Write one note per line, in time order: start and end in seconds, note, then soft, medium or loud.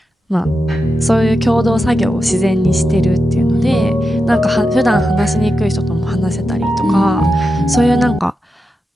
0.45 2.60 D#2 soft
0.82 1.42 A#2 soft
1.20 1.79 A#3 soft
1.56 1.93 G#3 soft
1.94 2.51 A#3 soft
2.29 2.85 F#4 soft
2.65 4.90 D#2 soft
2.99 3.58 A#2 soft
3.37 3.97 A#3 soft
3.72 4.13 G#3 soft
3.72 4.33 C#5 soft
4.13 4.78 A#3 soft
4.32 4.93 D#5 soft
4.55 4.94 F#4 soft
4.93 7.15 D#2 soft
4.93 6.63 F#5 medium
5.34 5.93 A#2 soft
5.71 6.30 A#3 soft
6.08 6.45 G#3 soft
6.46 7.05 A#3 soft
6.62 7.19 A#5 soft
6.83 7.20 D#4 soft
7.18 8.19 D#2 soft
7.18 7.74 G#5 medium
7.57 8.15 C#3 soft
7.74 8.19 F#5 soft
7.94 8.19 G#3 soft